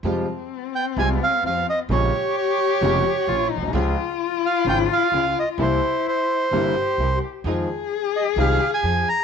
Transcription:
0.03 0.24 F2 medium
0.03 0.24 C3 medium
0.03 0.25 F3 medium
0.03 0.24 G3 medium
0.03 0.24 G#3 medium
0.03 0.25 G#3 medium
0.03 1.86 C4 medium
0.03 0.24 F4 medium
0.03 0.25 F4 medium
0.03 0.24 G4 medium
0.75 0.86 G5 medium
0.97 1.17 C2 medium
0.97 1.17 C3 medium
0.97 1.17 G3 medium
0.97 1.17 G#3 medium
0.97 1.17 F4 medium
0.97 1.18 F4 medium
0.97 1.17 G4 medium
0.97 1.09 G#5 loud
1.24 1.44 F5 medium
1.43 1.63 F2 medium
1.43 1.64 F2 soft
1.43 1.64 F3 soft
1.43 1.64 G#3 soft
1.43 1.64 F4 soft
1.43 1.64 G4 soft
1.43 1.67 F5 medium
1.70 1.79 D#5 medium
1.89 2.09 A#1 medium
1.89 2.10 A#1 medium
1.89 2.10 A#2 medium
1.89 2.10 C#3 medium
1.89 2.10 G#3 medium
1.89 2.09 A#3 medium
1.89 2.10 A#3 medium
1.89 2.10 C#4 medium
1.89 2.10 F4 medium
1.89 3.30 G4 loud
1.89 2.10 G#4 medium
1.89 2.36 C#5 medium
2.38 3.48 C#5 medium
2.81 3.01 F1 medium
2.81 3.02 F1 medium
2.81 3.02 F2 medium
2.81 3.02 C#3 medium
2.81 3.02 G#3 medium
2.81 3.01 A#3 medium
2.81 3.02 A#3 medium
2.81 3.01 C#4 medium
2.81 3.02 F4 medium
2.81 3.02 G#4 medium
3.27 3.47 A#1 medium
3.27 3.48 A#1 medium
3.27 3.48 A#2 medium
3.27 3.47 A#3 soft
3.27 3.47 C#4 soft
3.27 3.52 F4 medium
3.27 3.48 G#4 medium
3.50 3.75 D#4 medium
3.56 3.61 A#1 soft
3.56 3.63 A#1 soft
3.62 3.67 B1 medium
3.62 3.69 B1 medium
3.67 3.72 C2 medium
3.67 3.74 C2 medium
3.72 3.93 C#2 medium
3.72 3.94 C#2 medium
3.72 3.94 C#3 medium
3.72 3.94 F3 medium
3.72 3.94 G#3 medium
3.72 3.93 C#4 medium
3.72 3.93 F4 medium
3.72 5.60 F4 loud
3.72 3.94 F4 medium
3.72 3.93 G#4 medium
4.46 4.66 F5 medium
4.65 4.85 G#1 medium
4.65 4.86 G#1 medium
4.65 4.86 G#2 medium
4.65 4.86 C#3 medium
4.65 4.86 F3 medium
4.65 4.86 G#3 medium
4.65 4.85 C#4 medium
4.65 4.86 F4 medium
4.65 4.86 G#4 medium
4.69 4.79 G5 loud
4.93 5.39 F5 medium
5.12 5.32 C#2 medium
5.12 5.33 C#2 soft
5.12 5.33 C#3 medium
5.12 5.32 C#4 soft
5.12 5.32 F4 soft
5.12 5.32 G#4 medium
5.39 5.49 D#5 medium
5.58 5.78 C2 medium
5.58 5.79 C2 medium
5.58 5.78 C3 medium
5.58 5.79 G3 medium
5.58 5.79 A#3 medium
5.58 5.78 C4 medium
5.58 5.78 E4 medium
5.58 6.51 E4 medium
5.58 5.79 E4 medium
5.58 5.78 A#4 medium
5.62 6.07 C5 medium
6.08 7.19 C5 medium
6.51 6.71 G1 medium
6.51 6.72 G1 medium
6.51 6.72 G2 medium
6.51 6.71 C3 medium
6.51 6.71 G3 medium
6.51 6.71 A#3 medium
6.51 6.71 C4 medium
6.51 6.71 E4 medium
6.51 6.76 E4 medium
6.51 6.72 E4 medium
6.51 6.71 A#4 medium
6.75 7.22 G4 medium
6.97 7.17 C2 medium
6.97 7.19 C2 soft
6.97 7.19 C3 soft
6.97 7.18 C4 soft
6.97 7.18 E4 soft
6.97 7.18 A#4 medium
7.44 7.64 F2 medium
7.44 7.66 F2 medium
7.44 7.66 D#3 medium
7.44 7.66 F3 medium
7.44 7.66 G#3 medium
7.44 7.66 C4 medium
7.44 7.64 D#4 medium
7.44 7.65 F4 medium
7.44 7.66 F4 medium
7.44 7.65 G#4 medium
7.44 9.24 G#4 loud
8.16 8.26 D#5 medium
8.36 8.56 C2 medium
8.36 8.57 C2 medium
8.36 8.57 C3 medium
8.36 8.57 D#3 medium
8.36 8.57 G#3 medium
8.36 8.57 C4 medium
8.36 8.57 D#4 medium
8.36 8.57 F4 medium
8.36 8.57 G#4 medium
8.36 8.71 F5 medium
8.74 9.09 G#5 medium
8.83 9.03 F2 medium
8.83 9.03 F2 soft
8.83 9.03 F3 medium
8.83 9.03 D#4 soft
8.83 9.03 F4 soft
8.83 9.03 G#4 soft
9.09 9.24 A#5 loud

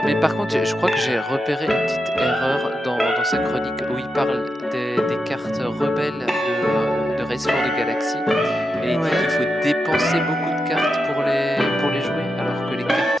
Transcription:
0.00 1.10 A1 medium
0.00 0.50 E4 medium
0.00 0.50 G4 medium
0.00 0.88 A5 medium
0.04 0.50 A4 medium
0.04 0.48 C#5 medium
0.49 0.84 E4 soft
0.49 0.85 A4 soft
0.49 0.85 C#5 soft
0.84 1.32 E4 medium
0.84 1.32 G4 medium
0.84 1.32 A4 medium
0.84 1.31 C#5 medium
0.84 1.72 F#5 medium
1.32 1.67 E4 soft
1.32 1.66 A4 soft
1.32 1.67 C#5 soft
1.67 1.98 E2 medium
1.67 2.15 E4 medium
1.67 2.15 G4 medium
1.67 2.14 A4 medium
1.67 2.13 C#5 medium
1.67 2.17 E5 medium
2.15 2.92 E2 medium
2.15 2.48 E4 soft
2.15 2.49 A4 medium
2.15 2.50 C#5 medium
2.15 3.00 G5 medium
2.49 2.97 E4 medium
2.49 2.97 G4 soft
2.49 2.96 A4 medium
2.49 2.95 C#5 medium
2.96 3.32 E4 soft
2.96 3.30 A4 soft
2.96 3.31 C#5 soft
2.96 5.77 F#5 medium
3.32 4.40 D2 medium
3.32 3.80 D4 medium
3.32 3.79 F#4 medium
3.32 3.79 A4 medium
3.32 3.78 C#5 medium
3.79 4.14 D4 soft
3.79 4.15 F#4 soft
3.79 4.15 C#5 soft
4.15 4.63 D4 medium
4.15 4.62 F#4 medium
4.15 4.62 A4 medium
4.15 4.61 C#5 medium
4.62 4.97 D4 soft
4.62 4.97 F#4 soft
4.62 4.97 C#5 medium
4.97 5.28 A1 medium
4.97 5.45 D4 medium
4.97 5.44 F#4 medium
4.97 5.44 A4 medium
4.97 5.43 C#5 medium
5.44 6.21 A1 medium
5.44 5.79 D4 soft
5.44 5.80 F#4 medium
5.44 5.80 C#5 medium
5.80 6.27 D4 medium
5.80 6.27 F#4 medium
5.80 6.27 A4 medium
5.80 6.26 C#5 medium
6.27 6.62 D4 soft
6.27 6.62 F#4 medium
6.27 7.06 F#4 medium
6.27 6.62 C#5 medium
6.27 7.07 C#5 medium
6.27 7.06 A5 medium
6.62 7.69 D2 medium
6.62 7.10 D4 medium
6.62 7.09 F#4 medium
6.62 7.10 A4 medium
6.62 7.08 C#5 medium
7.09 7.44 D4 soft
7.09 7.44 F#4 soft
7.09 7.45 C#5 soft
7.44 7.92 D4 medium
7.44 8.24 D4 medium
7.44 7.91 F#4 medium
7.44 7.92 A4 medium
7.44 7.90 C#5 medium
7.49 8.25 A4 medium
7.49 8.31 F#5 medium
7.91 8.27 D4 soft
7.91 8.26 F#4 soft
7.91 8.26 C#5 medium
8.27 8.57 A1 medium
8.27 8.85 C#4 medium
8.27 8.73 F#4 medium
8.27 8.74 A4 medium
8.27 9.07 A4 medium
8.27 8.72 C#5 medium
8.31 8.91 E5 medium
8.73 9.50 A1 medium
8.73 9.08 F#4 medium
8.73 9.09 C#5 medium
8.85 9.06 B3 medium
8.91 9.12 D5 medium
9.08 9.56 D4 medium
9.08 9.56 F#4 medium
9.08 9.89 F#4 medium
9.08 9.56 A4 medium
9.12 9.89 A3 medium
9.12 9.96 D5 medium
9.57 9.91 D4 soft
9.57 9.91 F#4 soft
9.91 10.99 E2 loud
9.91 10.39 D4 medium
9.91 10.39 E4 medium
9.91 10.39 G4 medium
9.91 10.38 B4 medium
9.91 10.71 B4 medium
9.91 10.77 F#5 medium
9.95 10.72 D4 medium
10.40 10.75 D4 soft
10.40 10.75 E4 soft
10.40 10.75 B4 soft
10.75 11.55 B3 medium
10.75 11.22 D4 medium
10.75 11.22 E4 medium
10.75 11.22 G4 medium
10.75 11.54 G4 medium
10.75 11.21 B4 medium
10.75 11.60 E5 medium
11.22 11.57 D4 soft
11.22 11.58 E4 soft
11.22 11.57 B4 medium
11.57 11.88 B1 medium
11.57 12.05 D4 medium
11.57 12.04 E4 medium
11.57 12.05 G4 medium
11.57 12.84 G4 medium
11.57 12.03 B4 medium
11.61 12.85 B3 medium
11.61 12.93 D5 medium
12.04 12.81 B1 medium
12.04 12.39 D4 soft
12.04 12.40 E4 medium
12.04 12.39 B4 medium
12.40 12.87 D4 medium
12.40 12.86 E4 medium
12.40 12.87 G4 medium
12.40 12.85 B4 medium
12.86 13.18 D4 soft
12.86 13.18 E4 soft
12.86 13.18 B4 soft
12.86 13.18 C#5 medium
12.90 13.18 E4 medium
12.90 13.18 A5 loud

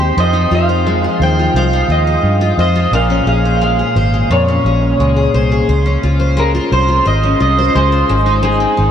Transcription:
0.00 0.10 D#2 medium
0.00 0.17 G#3 medium
0.00 0.86 C4 medium
0.00 0.33 D#4 medium
0.00 0.24 G4 medium
0.00 0.18 C5 medium
0.00 0.20 C5 loud
0.17 0.45 F2 loud
0.17 1.56 F3 medium
0.17 0.69 C5 medium
0.17 0.54 D#5 loud
0.33 1.72 D#4 medium
0.51 1.06 F2 medium
0.51 1.04 F4 medium
0.51 1.23 F5 loud
0.69 1.21 C5 medium
0.87 2.96 G#3 medium
1.04 1.39 F4 medium
1.20 1.48 D#2 medium
1.20 1.56 C5 medium
1.20 1.57 G5 loud
1.39 1.89 F4 medium
1.54 1.82 C2 medium
1.54 5.06 F3 medium
1.54 2.07 C5 medium
1.54 1.91 F5 loud
1.73 3.00 D#4 medium
1.88 2.16 D#2 medium
1.88 2.41 F4 medium
1.88 2.59 D#5 loud
2.07 2.58 C5 medium
2.23 2.51 G2 loud
2.41 2.75 F4 medium
2.57 2.85 F2 medium
2.57 2.93 C5 medium
2.57 2.95 D#5 loud
2.75 3.27 F4 medium
2.91 3.19 A#1 loud
2.91 4.29 A#2 medium
2.91 3.45 C5 medium
2.91 3.28 F5 loud
3.10 4.48 C#4 medium
3.26 3.81 A#1 loud
3.26 3.79 G#4 medium
3.26 3.63 F5 loud
3.45 3.96 C5 medium
3.61 5.00 G#3 medium
3.61 4.28 F5 loud
3.79 4.13 G#4 medium
3.96 4.23 G#1 medium
3.96 4.34 C5 medium
4.14 4.66 G#4 medium
4.30 4.58 F2 medium
4.30 5.68 A#2 medium
4.30 5.30 C#5 medium
4.48 5.85 C#4 medium
4.65 4.92 A#1 loud
4.65 5.16 G#4 medium
4.99 5.27 C#2 medium
4.99 6.36 G#3 medium
5.16 5.51 G#4 medium
5.34 5.61 C2 medium
5.34 5.69 C5 medium
5.52 6.03 G#4 medium
5.68 5.96 C#2 loud
5.68 6.19 C5 medium
5.86 7.22 C#4 medium
6.03 6.58 C#2 loud
6.03 6.53 F4 medium
6.20 6.72 C5 medium
6.37 7.75 G#3 medium
6.37 6.48 A#4 loud
6.55 6.87 F4 medium
6.72 6.99 C2 loud
6.72 7.05 C5 medium
6.72 7.07 C5 loud
6.88 7.39 F4 medium
7.05 7.34 G#1 loud
7.05 7.58 C5 medium
7.05 7.41 D#5 loud
7.23 8.16 C#4 medium
7.40 7.68 C2 medium
7.40 7.91 F4 medium
7.40 7.73 D#5 loud
7.59 8.17 C5 medium
7.75 8.02 C#2 loud
7.75 8.09 G#3 medium
7.75 8.40 C5 loud
7.92 8.16 F4 medium
8.09 8.64 G#1 medium
8.09 8.42 G#3 medium
8.26 8.77 D#4 medium
8.43 8.91 G#3 medium
8.43 8.91 G#4 medium
8.60 8.91 C4 medium
8.77 8.91 G#1 loud
8.77 8.91 D#4 medium

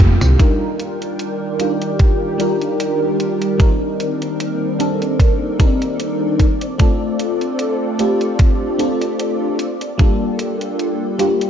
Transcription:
0.00 0.17 F1 medium
0.00 0.38 G3 medium
0.00 0.36 A#3 medium
0.00 0.41 A#3 medium
0.00 0.39 D4 medium
0.00 0.41 F4 medium
0.00 0.42 G4 medium
0.00 0.36 A4 loud
0.00 0.36 F5 medium
0.00 0.36 G5 medium
0.00 0.36 D6 medium
0.21 0.36 C2 medium
0.21 closed hi-hat medium
0.21 mid tom medium
0.21 tambourine medium
0.38 6.36 D#3 medium
0.38 1.55 G3 medium
0.38 1.55 D4 medium
0.38 1.55 D#4 medium
0.38 1.56 F4 medium
0.38 3.56 A#4 medium
0.38 1.56 A#4 medium
0.38 3.56 D5 medium
0.38 3.56 G5 medium
0.38 kick loud
0.38 closed hi-hat medium
0.80 closed hi-hat medium
1.02 closed hi-hat soft
1.19 closed hi-hat medium
1.59 2.35 G3 medium
1.59 2.35 D4 medium
1.59 2.35 D#4 medium
1.59 2.36 F4 medium
1.59 2.36 G4 medium
1.59 closed hi-hat medium
1.82 closed hi-hat soft
1.99 kick loud
1.99 closed hi-hat medium
2.38 3.55 G3 medium
2.38 3.55 D4 medium
2.38 3.55 D#4 medium
2.38 3.56 F4 medium
2.38 3.56 A#4 medium
2.38 closed hi-hat medium
2.62 closed hi-hat soft
2.80 closed hi-hat medium
3.20 closed hi-hat medium
3.42 closed hi-hat medium
3.58 4.75 G3 medium
3.58 6.37 A#3 medium
3.58 4.75 C4 medium
3.58 6.37 C4 medium
3.58 4.75 D4 medium
3.58 4.76 D#4 medium
3.58 4.76 A#4 medium
3.58 11.16 D5 medium
3.58 kick loud
3.58 closed hi-hat medium
4.00 closed hi-hat medium
4.22 closed hi-hat soft
4.40 closed hi-hat medium
4.79 5.55 G3 medium
4.79 5.55 C4 medium
4.79 5.55 D4 medium
4.79 5.55 D#4 medium
4.79 5.56 A4 medium
4.79 closed hi-hat medium
5.02 closed hi-hat soft
5.20 kick loud
5.20 closed hi-hat medium
5.59 6.37 G3 medium
5.59 6.37 C4 medium
5.59 6.38 D4 medium
5.59 6.38 D#4 medium
5.59 6.38 A#4 medium
5.59 kick loud
5.59 closed hi-hat medium
5.82 closed hi-hat medium
6.00 closed hi-hat medium
6.40 9.57 C4 medium
6.40 11.50 F4 medium
6.40 9.57 A4 medium
6.40 kick medium
6.40 closed hi-hat medium
6.61 closed hi-hat medium
6.78 7.95 A3 medium
6.78 7.95 C4 medium
6.78 7.95 D4 medium
6.78 7.96 F4 medium
6.78 7.96 A4 medium
6.78 kick loud
6.78 closed hi-hat medium
7.19 closed hi-hat medium
7.41 closed hi-hat medium
7.59 closed hi-hat medium
7.99 8.75 A3 medium
7.99 8.75 C4 medium
7.99 8.75 D4 medium
7.99 8.76 F4 medium
7.99 8.76 G4 medium
7.99 closed hi-hat medium
8.21 closed hi-hat soft
8.39 kick loud
8.39 closed hi-hat medium
8.78 9.57 A3 medium
8.78 9.57 C4 medium
8.78 9.57 D4 medium
8.78 9.58 F4 medium
8.78 9.58 A4 medium
8.78 closed hi-hat medium
9.02 closed hi-hat soft
9.20 closed hi-hat medium
9.59 11.50 A#3 medium
9.59 11.50 G4 medium
9.59 closed hi-hat medium
9.81 closed hi-hat medium
9.98 11.14 G3 medium
9.98 11.15 A#3 medium
9.98 11.15 D4 medium
9.98 11.16 F4 medium
9.98 11.16 A4 medium
9.98 kick loud
9.98 closed hi-hat medium
10.39 closed hi-hat medium
10.61 closed hi-hat soft
10.79 closed hi-hat medium
11.18 11.50 G3 medium
11.18 11.50 A#3 medium
11.18 11.50 D4 medium
11.18 11.50 F4 medium
11.18 11.50 G4 medium
11.18 11.50 C5 medium
11.18 closed hi-hat medium
11.41 closed hi-hat soft

